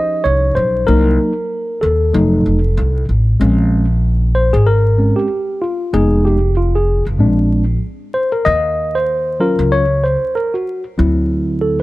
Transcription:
0.00 0.84 F3 medium
0.00 0.84 C#4 medium
0.00 0.84 D#4 medium
0.00 0.84 G4 medium
0.00 0.25 D#5 loud
0.24 0.53 C2 medium
0.24 0.57 C#5 loud
0.55 0.84 B1 medium
0.55 0.88 C5 medium
0.87 1.16 C2 loud
0.87 1.31 F#3 medium
0.87 1.32 A#3 medium
0.87 1.32 D#4 medium
0.87 1.85 A#4 loud
1.81 2.10 D#2 medium
1.81 3.04 A4 medium
2.14 2.42 F1 loud
2.14 2.58 F#3 medium
2.14 2.58 A3 medium
2.14 2.58 D#4 medium
2.46 2.74 F1 medium
2.77 3.05 C2 medium
3.09 3.37 A1 medium
3.40 4.49 A#1 loud
3.40 3.84 G#3 medium
3.40 3.84 C4 medium
3.40 3.85 C#4 medium
4.35 4.54 C5 loud
4.53 5.09 G#1 medium
4.53 4.67 G#4 medium
4.67 5.18 A#4 loud
4.98 5.27 G#3 soft
4.98 5.27 C4 soft
4.98 5.27 C#4 soft
5.16 5.63 G4 medium
5.62 5.94 F4 medium
5.93 7.02 F1 loud
5.93 6.37 G#3 medium
5.93 6.37 B3 medium
5.93 6.37 D#4 medium
5.93 6.26 G#4 loud
6.25 6.54 G4 medium
6.57 6.75 F4 medium
6.76 7.04 G#4 medium
7.06 7.20 F1 medium
7.19 7.75 A#1 medium
7.19 7.63 G#3 medium
7.19 7.63 C4 medium
7.19 7.64 D4 medium
8.14 8.31 C5 medium
8.32 8.46 A#4 medium
8.45 9.55 D#2 loud
8.45 8.97 D#5 loud
8.95 9.42 C5 medium
9.40 9.84 F#3 medium
9.40 9.84 C#4 medium
9.40 9.84 F4 medium
9.40 9.73 A#4 medium
9.59 10.14 C#2 medium
9.72 10.05 C#5 loud
10.04 10.36 C5 medium
10.35 10.54 A#4 medium
10.54 10.83 F#4 medium
10.98 11.82 D2 loud
10.98 11.82 F#3 medium
10.98 11.82 C4 medium
10.98 11.82 E4 medium
11.61 11.78 A4 medium

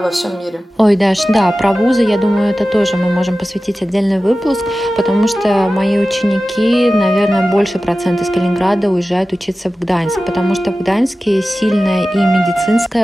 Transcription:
0.00 0.35 F4 medium
1.18 1.35 D#5 medium
1.34 1.42 G#5 medium
1.41 1.77 F5 medium
1.75 2.10 C5 medium
2.08 2.39 A#4 medium
2.38 3.74 C5 medium
4.19 5.37 A#4 medium
5.36 5.58 G#4 medium
5.57 6.74 C5 medium
6.73 7.33 D#5 medium
7.31 7.62 F5 medium
7.60 9.35 F4 medium
10.04 10.19 A#4 medium
10.17 10.89 F4 medium
11.29 11.73 C5 medium
11.71 12.18 D#5 medium
12.19 12.54 F5 medium
12.55 12.86 F5 medium

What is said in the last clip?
во всем мире. Ой, Даш, да, про вузы, я думаю, это тоже мы можем посвятить отдельный выпуск, потому что мои ученики, наверное, больше процент из Калининграда уезжают учиться в Гданьск, потому что в Гданьске сильное и медицинское